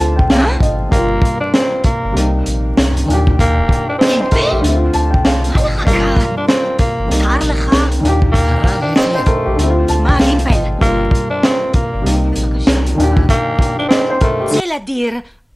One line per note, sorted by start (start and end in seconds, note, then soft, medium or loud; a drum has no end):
0.00 0.26 D2 medium
0.00 0.88 D3 medium
0.00 0.90 A3 medium
0.00 0.91 C4 medium
0.00 0.95 F4 medium
0.00 0.94 G4 medium
0.00 0.17 A5 medium
0.16 0.28 G5 medium
0.16 kick medium
0.30 0.57 C2 medium
0.30 0.59 F5 medium
0.30 snare loud
0.30 closed hi-hat medium
0.60 0.87 G#1 medium
0.60 0.90 D#5 medium
0.60 kick loud
0.60 closed hi-hat medium
0.89 1.19 G1 loud
0.89 2.11 G2 medium
0.89 2.12 G3 medium
0.89 1.39 A#3 loud
0.89 kick loud
0.89 closed hi-hat medium
0.94 2.13 A#3 medium
0.94 2.15 F4 medium
1.22 kick loud
1.22 closed hi-hat medium
1.40 1.52 D4 medium
1.54 1.82 C4 medium
1.54 snare loud
1.54 closed hi-hat medium
1.84 2.32 A#3 medium
1.84 kick medium
1.84 closed hi-hat medium
2.04 2.14 G1 medium
2.12 2.42 C2 loud
2.12 3.07 C3 medium
2.12 3.07 G3 medium
2.12 3.08 A#3 medium
2.12 3.09 D#4 medium
2.17 closed hi-hat medium
2.46 2.73 A#1 medium
2.46 closed hi-hat medium
2.77 3.04 C2 medium
2.77 snare loud
2.77 closed hi-hat medium
2.97 closed hi-hat medium
3.06 3.62 D#2 loud
3.06 4.60 A#2 medium
3.06 4.59 D#3 medium
3.10 4.61 D4 medium
3.10 4.02 G4 medium
3.10 closed hi-hat medium
3.27 kick medium
3.39 3.87 A#3 loud
3.39 kick loud
3.39 closed hi-hat medium
3.69 kick loud
3.69 closed hi-hat medium
3.89 3.98 D4 medium
3.99 4.28 C4 medium
3.99 4.19 D#5 medium
3.99 snare loud
3.99 closed hi-hat medium
4.20 4.32 C5 medium
4.31 4.79 A3 medium
4.31 4.50 A#4 medium
4.31 kick medium
4.31 closed hi-hat medium
4.51 4.62 A#1 medium
4.51 4.80 G4 medium
4.61 4.90 D2 loud
4.61 5.83 D3 medium
4.61 5.84 A3 medium
4.61 closed hi-hat medium
4.66 5.86 C4 medium
4.66 4.74 E4 medium
4.75 5.89 F4 medium
4.93 5.21 D2 medium
4.93 5.12 A5 medium
4.93 closed hi-hat medium
5.11 5.23 G5 medium
5.11 kick medium
5.25 5.52 C2 medium
5.25 5.54 F5 medium
5.25 snare loud
5.25 closed hi-hat medium
5.44 closed hi-hat medium
5.55 5.82 G#1 medium
5.55 5.85 D#5 medium
5.55 kick loud
5.55 closed hi-hat medium
5.83 6.13 G1 loud
5.83 7.06 G2 medium
5.83 7.07 G3 medium
5.83 6.34 A#3 loud
5.83 kick loud
5.88 7.08 A#3 medium
5.88 7.10 F4 medium
5.88 closed hi-hat medium
6.16 kick loud
6.16 closed hi-hat medium
6.37 6.47 D4 medium
6.48 6.76 C4 medium
6.48 snare loud
6.48 closed hi-hat medium
6.79 7.26 A#3 medium
6.79 kick medium
6.79 closed hi-hat medium
6.99 7.09 G1 loud
7.07 7.37 C2 loud
7.07 8.01 C3 medium
7.07 8.02 G3 medium
7.07 8.03 A#3 medium
7.07 8.03 D#4 medium
7.11 closed hi-hat medium
7.41 7.68 A#1 medium
7.41 closed hi-hat medium
7.72 7.99 C2 medium
7.72 snare loud
7.72 closed hi-hat medium
7.92 closed hi-hat medium
8.00 8.57 D#2 loud
8.00 9.54 A#2 medium
8.00 9.53 D#3 medium
8.05 9.56 D4 medium
8.05 8.96 G4 medium
8.05 closed hi-hat medium
8.22 kick medium
8.32 8.80 A#3 loud
8.32 kick loud
8.32 closed hi-hat medium
8.64 kick loud
8.64 closed hi-hat medium
8.82 8.93 D4 medium
8.96 9.24 C4 medium
8.96 9.14 D#5 medium
8.96 snare loud
8.96 closed hi-hat medium
9.15 9.26 C5 medium
9.26 9.74 A3 medium
9.26 9.45 A#4 medium
9.26 kick medium
9.26 closed hi-hat medium
9.46 9.56 A#1 medium
9.46 9.75 G4 medium
9.56 9.85 D2 loud
9.56 10.78 D3 medium
9.56 10.79 A3 medium
9.56 closed hi-hat medium
9.61 10.80 C4 medium
9.61 9.69 E4 medium
9.70 10.84 F4 medium
9.88 10.16 D2 medium
9.88 10.07 A5 medium
9.88 closed hi-hat medium
10.06 10.18 G5 medium
10.06 kick medium
10.20 10.47 C2 medium
10.20 10.49 F5 medium
10.20 snare loud
10.20 closed hi-hat medium
10.39 closed hi-hat medium
10.50 10.77 G#1 medium
10.50 10.80 D#5 medium
10.50 kick loud
10.50 closed hi-hat medium
10.78 11.08 G1 loud
10.78 12.01 G2 medium
10.78 12.02 G3 medium
10.78 11.29 A#3 loud
10.78 kick loud
10.82 12.03 A#3 medium
10.82 12.05 F4 medium
10.82 closed hi-hat medium
11.11 kick loud
11.11 closed hi-hat medium
11.30 11.41 D4 medium
11.43 11.72 C4 medium
11.43 snare loud
11.43 closed hi-hat medium
11.73 12.22 A#3 medium
11.73 kick medium
11.73 closed hi-hat medium
11.94 12.04 G1 medium
12.02 12.96 C3 medium
12.02 12.97 G3 medium
12.02 12.98 A#3 medium
12.02 12.98 D#4 medium
12.06 12.32 C2 loud
12.06 closed hi-hat medium
12.36 12.63 A#1 medium
12.36 closed hi-hat medium
12.67 12.94 C2 medium
12.67 snare loud
12.67 closed hi-hat medium
12.86 closed hi-hat medium
12.95 13.25 D#2 loud
12.95 14.49 A#2 medium
12.95 14.48 D#3 medium
13.00 14.51 D4 medium
13.00 13.91 G4 medium
13.00 closed hi-hat medium
13.17 kick loud
13.29 13.76 A#3 loud
13.29 kick loud
13.29 closed hi-hat medium
13.59 kick loud
13.59 closed hi-hat medium
13.79 13.88 D4 medium
13.88 14.17 C4 loud
13.88 14.09 D#5 medium
13.88 snare loud
13.88 closed hi-hat medium
14.10 14.21 C5 medium
14.21 14.60 A3 medium
14.21 14.40 A#4 medium
14.21 kick medium
14.21 closed hi-hat medium
14.40 14.60 G4 medium
14.50 14.60 D3 medium
14.50 14.60 A3 medium
14.50 closed hi-hat medium
14.55 14.60 C4 medium